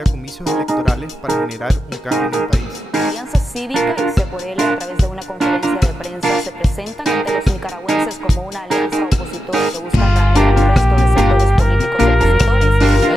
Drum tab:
CC |----------------|----------------|----------------|x---------------|
HH |xxxxxxxxxxxxxxox|xxxxxxxxxxxxxxox|xxxxxxxxxxxxxxox|-xxxxxxxxxxxxxox|
SD |----r----r--r---|----r-------r---|----r-------r---|----r-------r---|
BD |o---o---o---o---|o---o---o---o---|o---o---o---o---|o---o---o---o---|